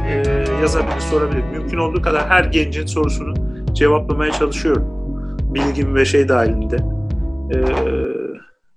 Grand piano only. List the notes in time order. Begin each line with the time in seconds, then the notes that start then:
Already playing: C#3 E3 G#3 E4
0.34 C#3 E3 G#3 E4
0.67 C#3 E3 G#3 E4
1.09 C#3 E3 G#3 E4
1.31 B2 F#3 G#3 D#4
1.63 B2 F#3 G#3 D#4
2.06 B2 F#3 G#3 D#4
2.38 B2 F#3 G#3 D#4
3.02 B2 F#3 G#3 D#4
3.77 B2 F#3 G#3 D#4
4.09 B2 F#3 G#3 D#4
4.52 B2 F#3 G#3 D#4
4.74 C#3 F#3 A#3 D#4
5.06 C#3 F#3 A#3 D#4
5.49 C#3 F#3 A#3 D#4
5.81 C#3 F#3 A#3 D#4
6.45 C#3 E3 G#3 E4
7.20 C#3 E3 G#3 E4
7.52 C#3 E3 G#3 E4
7.95 C#3 E3 G#3 E4